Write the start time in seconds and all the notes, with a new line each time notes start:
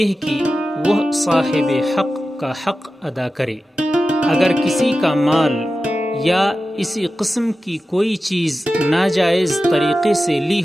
0.22 D#4
0.27 D4
0.39 F4
0.45 D#4
0.85 D4
1.31 C4
1.44 D#4
1.53 D4
3.78 D#4
3.94 F4
4.09 D#4
4.22 D4
4.34 C4
4.45 D4
4.57 D#4
4.67 D4
4.79 C4
4.92 D4
5.32 A#3
5.84 A3
8.66 A4
8.74 A#4
8.81 A4
9.50 G4
9.64 F4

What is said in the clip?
یہ کہ وہ صاحب حق کا حق ادا کرے۔ اگر کسی کا مال یا اسی قسم کی کوئی چیز ناجائز طریقے سے لی